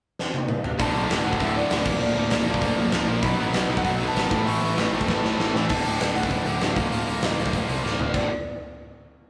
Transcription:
0.19 snare
0.34 high tom
0.48 mid tom
0.64 floor tom
0.79 picked electric bass D1, distorted electric guitar D2 A2 D3, harp A5, kick, open hi-hat
0.94 picked electric bass B1, distorted electric guitar D2 A2 D3
1.09 picked electric bass D1, distorted electric guitar D2 A2 D3, snare, open hi-hat
1.24 picked electric bass D1, distorted electric guitar D2 A2 D3, harp F#5
1.33 kick
1.40 picked electric bass D1, distorted electric guitar D2 A2 D3, harp E5, kick, open hi-hat
1.56 distorted electric guitar D2 A2 D3, harp D5
1.68 picked electric bass D1, distorted electric guitar D2, snare, open hi-hat
1.72 distorted electric guitar D2 A2 D3
1.85 picked electric bass D1, distorted electric guitar A#2 F3 A#3, kick, crash
1.99 picked electric bass D1, distorted electric guitar A#2 F3 A#3, harp D5
2.03 distorted electric guitar A#2 F3
2.14 picked electric bass D1, distorted electric guitar A#2 F3
2.19 distorted electric guitar A#3
2.30 picked electric bass D1, distorted electric guitar A#2 F3 A#3, harp D5, snare, open hi-hat
2.46 picked electric bass D1, distorted electric guitar A#2 F3 A#3
2.54 kick
2.61 picked electric bass D1, distorted electric guitar A#2 F3 A#3, kick, open hi-hat
2.77 picked electric bass D1, distorted electric guitar A#2 F3 A#3
2.92 picked electric bass D1, distorted electric guitar A#2 F3 A#3, snare, open hi-hat
3.08 picked electric bass A#1, distorted electric guitar A#2 F3 A#3
3.22 picked electric bass B1, distorted electric guitar B2 F#3 B3, harp B5, kick, open hi-hat
3.38 picked electric bass A1, distorted electric guitar B2 F#3 B3
3.54 picked electric bass B1, distorted electric guitar B2 F#3 B3, snare, open hi-hat
3.69 picked electric bass B1, distorted electric guitar B2 F#3 B3, harp G5
3.77 harp F#5, kick
3.84 picked electric bass B1, distorted electric guitar B2 F#3 B3, harp F#5, kick, open hi-hat
4.01 distorted electric guitar B2 F#3 B3
4.08 harp A5
4.15 picked electric bass G#1, distorted electric guitar B2 F#3 B3, snare, open hi-hat
4.31 picked electric bass A1, distorted electric guitar A2 E3 A3, kick
4.38 harp B5
4.46 picked electric bass A1, distorted electric guitar A2 E3 A3, harp C#6, open hi-hat
4.62 picked electric bass A1, distorted electric guitar A2 E3 A3
4.76 picked electric bass A1, distorted electric guitar A2 E3 A3, snare, open hi-hat
4.93 picked electric bass A1, distorted electric guitar A2 E3 A3
5.01 kick
5.06 picked electric bass A1, distorted electric guitar A2 A3, kick, snare
5.11 distorted electric guitar A2 E3 A3
5.23 picked electric bass A1, distorted electric guitar A2 E3 A3, snare
5.38 picked electric bass A1, distorted electric guitar A2 E3 A3, snare
5.53 picked electric bass A2, distorted electric guitar A2 E3, snare
5.58 distorted electric guitar A3
5.69 picked electric bass D1, distorted electric guitar D2 A2 D3, harp A5, kick, crash
5.85 picked electric bass D1, distorted electric guitar D2 A2 D3, open hi-hat
6.00 picked electric bass D1, distorted electric guitar D2 A2 D3, snare, open hi-hat
6.14 picked electric bass D1, distorted electric guitar D2 A2 D3, harp F#5, open hi-hat
6.23 kick
6.30 picked electric bass D1, distorted electric guitar D2 A2 D3, kick, open hi-hat
6.45 picked electric bass D1, distorted electric guitar D2 A2 D3, open hi-hat
6.61 picked electric bass D1, distorted electric guitar D2 A2 D3, snare, open hi-hat
6.73 picked electric bass D1, harp F5, kick, open hi-hat
6.79 distorted electric guitar A#2 F3 A#3
6.90 picked electric bass D1, distorted electric guitar A#2 F3 A#3, open hi-hat
7.07 picked electric bass D1, distorted electric guitar A#2 F3 A#3, open hi-hat
7.22 picked electric bass D1, distorted electric guitar A#2 F3 A#3, snare, open hi-hat
7.38 picked electric bass D1, distorted electric guitar A#2 F3 A#3, open hi-hat
7.46 kick
7.53 picked electric bass D1, distorted electric guitar A#2 F3 A#3, kick, open hi-hat
7.68 picked electric bass C2, distorted electric guitar A#2 F3 A#3, open hi-hat
7.83 picked electric bass D1, distorted electric guitar A#2 F3 A#3, snare
7.98 picked electric bass D1, distorted electric guitar A#2 F3 A#3, floor tom
8.14 picked electric bass D1, distorted electric guitar D2 A2 D3, harp D5, kick, crash

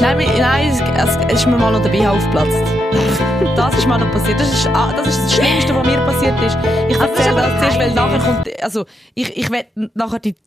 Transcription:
Already playing: fretless electric bass E1, clean electric guitar E4 G#4, steel-string acoustic guitar B4
0.00 clean electric guitar B3, ukulele E4 G#4 B4 E5
0.26 fretless electric bass E1, ukulele E4 G#4 B4 E5, clean electric guitar G#4, steel-string acoustic guitar A4
0.39 ukulele E4 G#4 E5
0.53 clean electric guitar B3, steel-string acoustic guitar G#4
0.79 fretless electric bass E1, clean electric guitar E4, ukulele E4 G#4 B4 E5
1.05 clean electric guitar B3, ukulele E4 G#4 B4 E5
1.19 ukulele E4 G#4 E5
1.32 fretless electric bass G#1, ukulele E4 G#4 B4 E5, clean electric guitar G#4
1.46 ukulele E4 G#4 E5
1.58 fretless electric bass A1, clean electric guitar E3, ukulele C4 E4 A4 C5, steel-string acoustic guitar C5
1.86 ukulele C4 E4 A4 C5, clean electric guitar E4
1.99 fretless electric bass A1, steel-string acoustic guitar G#4
2.12 clean electric guitar C4, ukulele C4 E4 A4 C5
2.38 fretless electric bass A1, ukulele C4 E4 A4 C5, steel-string acoustic guitar A4, clean electric guitar A4
2.52 ukulele C4 E4 A4
2.66 clean electric guitar C4, steel-string acoustic guitar A4
2.79 ukulele C4 E4 A4
2.92 fretless electric bass C2, ukulele C4 E4 A4 C5, clean electric guitar A4
3.19 fretless electric bass B1, ukulele C4 E4 A4 C5, clean electric guitar E4, steel-string acoustic guitar C5
3.45 fretless electric bass G#1, clean electric guitar C4
3.59 ukulele C4 E4 A4
3.71 fretless electric bass A1, clean electric guitar E3, ukulele C4 E4 A4 C5
3.98 ukulele C4 E4 A4 C5, clean electric guitar E4
4.12 fretless electric bass A1
4.24 ukulele C4 E4 A4 C5, clean electric guitar C4
4.51 fretless electric bass A1, ukulele C4 E4 A4 C5, clean electric guitar A4
4.64 ukulele C4 E4 A4
4.78 clean electric guitar C4
4.91 ukulele C4 E4 A4
5.04 fretless electric bass B1, ukulele C4 E4 A4 C5, clean electric guitar A4
5.31 ukulele C4 E4 A4 C5, clean electric guitar E4
5.58 fretless electric bass F1, clean electric guitar C4
5.70 ukulele C4 E4 A4
5.84 fretless electric bass E1, clean electric guitar B3, ukulele E4 G#4 B4 E5, steel-string acoustic guitar B4
6.10 clean electric guitar E4, ukulele E4 G#4 B4 E5
6.24 fretless electric bass E1, steel-string acoustic guitar G#4
6.37 clean electric guitar B3, ukulele E4 G#4 B4 E5
6.63 fretless electric bass E1, ukulele E4 G#4 B4 E5, steel-string acoustic guitar A4
6.76 ukulele E4 G#4 E5
6.91 clean electric guitar B3
7.02 ukulele E4 G#4 E5
7.16 fretless electric bass G#1, ukulele E4 G#4 B4 E5, clean electric guitar G#4, steel-string acoustic guitar B4
7.42 fretless electric bass F1, ukulele E4 G#4 B4 E5, clean electric guitar E4, steel-string acoustic guitar E5
7.70 fretless electric bass F1, clean electric guitar B3
7.82 ukulele E4 G#4 E5
7.95 fretless electric bass E1, clean electric guitar B3, ukulele E4 G#4 B4 E5
8.22 ukulele E4 G#4 B4 E5, clean electric guitar E4
8.37 fretless electric bass E1

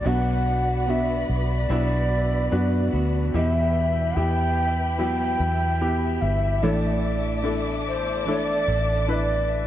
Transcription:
Already playing: string section F#4 D5
0.04 fingered electric bass B1, steel-string acoustic guitar B2 F#3 B3 D4 F#4, grand piano B3 D4 F#4, string section B4 B5, shakuhachi F#5
0.86 steel-string acoustic guitar F#3 B3 D4 F#4, grand piano B3 D4 F#4, shakuhachi E5
1.30 fingered electric bass B1
1.52 shakuhachi D5
1.69 fingered electric bass B1, steel-string acoustic guitar B2 F#3 B3 D4 F#4, grand piano B3 D4 E4
2.52 fingered electric bass F#2, grand piano B3 D4 F#4
2.92 fingered electric bass D2, steel-string acoustic guitar B3 D4 F#4
3.34 steel-string acoustic guitar E2 B2 E3 G3 B3 E4, fingered electric bass E2, grand piano B2 B3 E4 G4, string section B4 E5 G5 B5, shakuhachi D#5
3.49 shakuhachi E5
4.16 fingered electric bass E2, steel-string acoustic guitar E3 G3 B3 E4, grand piano B3 E4 G4, shakuhachi G5
4.97 steel-string acoustic guitar E3 G3 B3, grand piano F#3 B3 E4, shakuhachi G5
5.03 steel-string acoustic guitar E4
5.40 fingered electric bass E2
5.81 grand piano B3 E4 G4
6.21 fingered electric bass G1, shakuhachi E5
6.62 fingered electric bass A1, steel-string acoustic guitar A2 E3 A3 D4 E4, grand piano A2 E3 D4 E4 A4, string section A4 D5 D6, shakuhachi C#5
6.74 shakuhachi D5
7.43 steel-string acoustic guitar E3 A3 D4 E4, grand piano D4 E4 A4
7.88 shakuhachi C5
8.25 steel-string acoustic guitar E3 A3 D4, grand piano D4 E4 A4
8.29 steel-string acoustic guitar E4, shakuhachi D5
8.68 fingered electric bass A1
9.08 grand piano D4 E4 B4, shakuhachi D#5
9.15 shakuhachi D5

